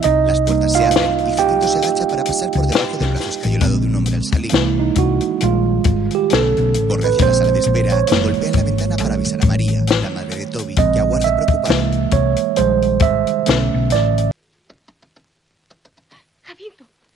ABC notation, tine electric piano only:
X:1
M:4/4
L:1/16
Q:"Swing 16ths" 1/4=67
K:Cphr
V:1 name="Tine electric piano"
[Ee]3 [Ff]3 [Gg]6 z4 | z4 =E _E _G2 F3 =G =A3 =B | c3 d6 z6 z | e2 =e4 d2 c2 e4 =d2 |]
V:2 name="Tine electric piano" clef=bass
z2 [G,B,E]6 z8 | [D,A,C]4 [=E,^G,B,]4 [_E,=G,A,]4 [=D,=A,_D]4 | [D,A,C]4 [_F,A,B,]4 [E,G,=A,]8 | [D,A,C]4 [=E,^G,B,]4 [_E,=G,A,]4 [=D,=A,_D]2 z2 |]